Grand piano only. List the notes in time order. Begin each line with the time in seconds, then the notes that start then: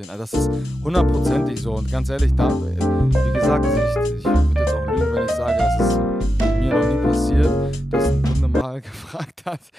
0.33 A#3 D4 F4 A4
0.96 A#3 D4 F4 A4
1.25 A#3 D4 E4 G4
2.39 F2 A3 C4 D4 G4
2.80 A3 C4 D4 G4
3.15 C5
3.35 D5
3.42 A3 C4 D4 G4
3.46 C5
3.64 C#5
3.77 D5
3.96 G#4
4.25 G#3 C4 D4 F4
4.56 D5
4.67 C5
4.88 A4
5.01 A#4
5.17 C5
5.28 D#5
5.48 E5
5.60 F5
5.79 G3 A#3 C4 F4
6.41 E4 E5
6.71 D4 A4 B4 D5
7.03 A3 B3 D4 F4
7.44 A#3 C#4 F4 G#4
7.93 A#3 C#4 F4 G#4
8.54 A#3 D4 F4 C5